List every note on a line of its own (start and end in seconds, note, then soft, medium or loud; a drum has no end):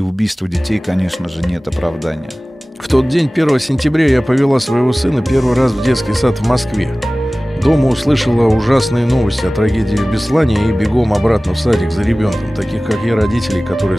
0.53 0.84 A#2 medium
0.53 0.84 F3 medium
0.53 0.83 G#3 medium
0.53 0.82 D4 medium
0.53 kick loud
0.53 closed hi-hat medium
0.83 1.73 F3 soft
0.83 1.74 G#3 soft
0.83 1.76 D4 soft
0.83 closed hi-hat soft
1.13 cross-stick medium
1.13 closed hi-hat medium
1.42 kick medium
1.42 cross-stick medium
1.42 closed hi-hat soft
1.71 2.88 A#2 medium
1.71 2.89 F3 medium
1.71 kick medium
1.71 closed hi-hat medium
1.75 2.90 G#3 medium
1.75 2.90 D4 medium
2.02 closed hi-hat soft
2.30 closed hi-hat medium
2.61 closed hi-hat soft
2.89 3.19 A#2 medium
2.89 3.20 F3 medium
2.89 3.19 G#3 medium
2.89 3.18 D4 medium
2.89 kick loud
2.89 closed hi-hat medium
3.19 4.07 F3 soft
3.19 4.08 G#3 soft
3.19 4.09 D4 soft
3.19 closed hi-hat soft
3.49 cross-stick medium
3.49 closed hi-hat medium
3.78 kick medium
3.78 cross-stick medium
3.78 closed hi-hat soft
4.07 4.96 A#2 medium
4.07 4.97 F3 medium
4.07 4.96 G#3 medium
4.07 4.96 D4 medium
4.07 kick medium
4.07 closed hi-hat medium
4.38 closed hi-hat soft
4.66 5.28 G#4 medium
4.66 closed hi-hat medium
4.96 5.23 A#2 medium
4.96 5.25 F3 medium
4.96 5.25 G#3 medium
4.96 5.25 D4 medium
4.96 kick medium
4.96 closed hi-hat soft
5.23 5.63 A#1 medium
5.23 5.53 A#2 medium
5.23 5.54 F3 medium
5.23 5.55 G#3 medium
5.23 7.56 C4 medium
5.23 7.57 D4 medium
5.23 5.56 D4 medium
5.23 7.58 F4 medium
5.23 5.80 C5 medium
5.23 kick loud
5.23 closed hi-hat medium
5.23 crash medium
5.28 7.59 G#4 medium
5.55 5.83 A#2 medium
5.55 5.84 F3 medium
5.55 5.85 G#3 medium
5.55 5.85 D4 medium
5.55 closed hi-hat soft
5.73 6.06 G#1 medium
5.78 5.87 D5 medium
5.84 6.30 A#2 medium
5.84 6.31 F3 medium
5.84 6.30 G#3 medium
5.84 6.29 D4 medium
5.84 5.97 C5 medium
5.84 cross-stick medium
5.84 closed hi-hat medium
5.97 6.06 A#4 medium
6.06 6.14 C5 medium
6.14 6.38 G#1 medium
6.14 6.45 A#4 medium
6.14 kick medium
6.14 cross-stick medium
6.14 closed hi-hat soft
6.30 6.60 F3 soft
6.30 6.59 G#3 soft
6.30 6.57 D4 soft
6.44 6.68 A#1 medium
6.44 6.99 G#4 medium
6.44 closed hi-hat medium
6.59 6.72 F3 soft
6.59 6.73 G#3 soft
6.59 6.73 D4 soft
6.72 6.97 A#1 medium
6.72 7.00 A#2 medium
6.72 7.01 F3 medium
6.72 7.02 G#3 medium
6.72 7.02 D4 medium
6.72 closed hi-hat soft
7.02 7.27 C2 medium
7.02 7.18 A#2 medium
7.02 7.19 F3 medium
7.02 7.18 G#3 medium
7.02 7.16 D4 medium
7.02 7.58 A#4 medium
7.02 cross-stick medium
7.02 closed hi-hat medium
7.18 7.31 F3 soft
7.18 7.32 G#3 soft
7.18 7.32 D4 soft
7.31 7.56 G#1 medium
7.31 7.48 A#2 medium
7.31 7.49 F3 medium
7.31 7.47 G#3 medium
7.31 7.46 D4 medium
7.31 closed hi-hat soft
7.48 7.60 F3 soft
7.48 7.61 G#3 soft
7.48 7.61 D4 soft
7.58 7.98 A#1 loud
7.58 7.89 A#2 medium
7.58 7.89 F3 medium
7.58 7.91 G#3 medium
7.58 9.62 C4 medium
7.58 7.68 C#4 soft
7.58 9.64 F4 medium
7.58 kick loud
7.58 closed hi-hat medium
7.62 7.91 D4 medium
7.62 9.65 G#4 medium
7.62 8.53 D5 loud
7.67 9.65 D4 medium
7.90 8.19 A#2 medium
7.90 8.20 F3 medium
7.90 8.20 G#3 medium
7.90 8.21 D4 medium
7.90 closed hi-hat soft
8.08 8.42 G#1 medium
8.20 8.66 A#2 medium
8.20 8.66 F3 medium
8.20 8.65 G#3 medium
8.20 8.64 D4 medium
8.20 cross-stick medium
8.20 closed hi-hat medium
8.50 8.97 G#1 medium
8.50 8.78 C5 medium
8.50 kick medium
8.50 closed hi-hat soft
8.66 8.97 F3 soft
8.66 8.95 G#3 soft
8.66 8.94 D4 soft
8.80 9.38 A#4 medium
8.80 closed hi-hat medium
8.95 9.08 F3 soft
8.95 9.09 G#3 soft
8.95 9.09 D4 soft
9.09 9.56 C2 medium
9.09 9.36 A#2 medium
9.09 9.37 F3 medium
9.09 9.38 G#3 medium
9.09 9.38 D4 medium
9.09 closed hi-hat soft
9.38 9.54 A#2 medium
9.38 9.54 F3 medium
9.38 9.54 G#3 medium
9.38 9.53 D4 medium
9.38 9.94 A#4 medium
9.38 cross-stick medium
9.38 closed hi-hat medium
9.54 9.67 F3 soft
9.54 9.68 G#3 soft
9.54 9.67 D4 soft
9.65 10.28 A#1 medium
9.65 9.83 A#2 medium
9.65 9.83 G3 medium
9.65 11.98 A#3 medium
9.65 11.99 D4 medium
9.65 9.82 D4 medium
9.65 9.81 D#4 medium
9.65 12.00 F4 soft
9.65 kick medium
9.65 closed hi-hat soft
9.70 12.01 G4 medium
9.82 9.95 G3 soft
9.82 9.95 D4 soft
9.82 9.96 D#4 soft
9.95 10.23 A#2 medium
9.95 10.25 G3 medium
9.95 10.25 D4 medium
9.95 10.26 D#4 medium
9.95 10.58 D5 medium
9.95 closed hi-hat medium
10.25 10.54 A#2 medium
10.25 10.55 G3 medium
10.25 10.55 D4 medium
10.25 10.55 D#4 medium
10.25 closed hi-hat soft
10.43 10.77 D#2 medium
10.55 11.01 A#2 medium
10.55 11.02 G3 medium
10.55 11.01 D4 medium
10.55 11.00 D#4 medium
10.55 11.17 A#4 medium
10.55 cross-stick medium
10.55 closed hi-hat medium
10.85 11.09 D2 medium
10.85 kick medium
10.85 cross-stick medium
10.85 closed hi-hat soft
11.01 11.31 G3 soft
11.01 11.30 D4 medium
11.01 11.29 D#4 medium
11.15 11.39 D2 medium
11.15 11.76 D5 medium
11.15 closed hi-hat medium
11.30 11.44 G3 soft
11.30 11.44 D4 soft
11.30 11.44 D#4 soft
11.44 11.68 D#2 medium
11.44 11.71 A#2 medium
11.44 11.72 G3 medium
11.44 11.73 D4 medium
11.44 11.73 D#4 medium
11.44 closed hi-hat soft
11.73 11.98 D#2 medium
11.73 11.89 A#2 medium
11.73 11.90 G3 medium
11.73 11.90 D4 medium
11.73 11.89 D#4 medium
11.73 12.23 G#4 medium
11.73 cross-stick medium
11.73 closed hi-hat medium
11.90 12.03 G3 soft
11.90 12.04 D4 soft
11.90 12.03 D#4 soft
12.01 12.27 G#1 medium
12.01 12.19 G#2 medium
12.01 12.20 F3 medium
12.01 13.98 A#3 medium
12.01 13.98 C4 soft
12.01 12.20 C4 medium
12.01 13.98 D#4 medium
12.01 kick medium
12.01 closed hi-hat soft
12.05 12.18 D#4 medium
12.05 13.98 F4 medium
12.20 12.32 F3 soft
12.20 12.32 C4 soft
12.20 12.32 D#4 soft
12.27 12.33 D5 medium
12.32 12.79 G#1 loud
12.32 12.60 G#2 medium
12.32 12.61 F3 medium
12.32 12.62 C4 medium
12.32 12.63 D#4 medium
12.32 12.92 C5 medium
12.32 closed hi-hat medium
12.62 12.90 G#2 medium
12.62 12.90 F3 medium
12.62 12.91 C4 medium
12.62 12.91 D#4 medium
12.62 closed hi-hat soft
12.79 13.13 F1 medium
12.91 13.37 G#2 medium
12.91 13.37 F3 medium
12.91 13.36 C4 medium
12.91 13.35 D#4 medium
12.91 13.19 C5 medium
12.91 cross-stick medium
12.91 closed hi-hat medium
13.20 13.68 F1 medium
13.20 13.50 C5 medium
13.20 kick medium
13.20 closed hi-hat soft
13.36 13.67 F3 soft
13.36 13.65 C4 soft
13.36 13.64 D#4 soft
13.50 13.72 C5 medium
13.50 closed hi-hat medium
13.65 13.78 F3 soft
13.65 13.79 C4 soft
13.65 13.79 D#4 soft
13.73 13.82 D5 medium
13.78 13.98 G#1 medium
13.78 13.98 G#2 medium
13.78 13.98 F3 medium
13.78 13.98 C4 medium
13.78 13.98 D#4 medium
13.78 13.92 C5 medium
13.78 closed hi-hat soft
13.91 13.98 A#4 medium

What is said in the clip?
убийству детей, конечно же, нет оправдания. В тот день, 1 сентября, я повела своего сына первый раз в детский сад в Москве. Дома услышала ужасные новости о трагедии в Беслане и бегом обратно в садик за ребенком. Таких, как я, родителей, которые